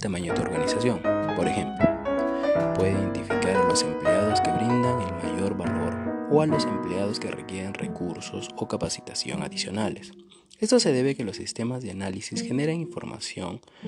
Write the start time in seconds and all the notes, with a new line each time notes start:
0.29 B1 A#3 A#4
0.45 A#4
0.55 B3 B4
0.66 A#3 B3 D#4
1.04 G#2 D#4 D#5
1.29 G#4 G#5
1.41 G#3 C4 F#4 F#5
1.79 C#2 E4 E5
2.05 C#4 C#5
2.17 B3 C#4 E4
2.43 D4 D5
2.55 C2 E3
2.92 A#3 C4 D4 E4
3.30 B1 A#3 A#4
3.45 A#4
3.55 B3 B4
3.67 A#3 B3 D#4
4.05 F#1 D#4 D#5
4.30 F#4 F#5
4.43 A#3 B3 D#4
4.70 B4 B5
4.83 F#1
5.23 A#3 B3 D#4
5.64 F#1 A#2
6.06 A#3 B3 D#4
6.48 B2 F#3 A#3 D#4
6.52 B5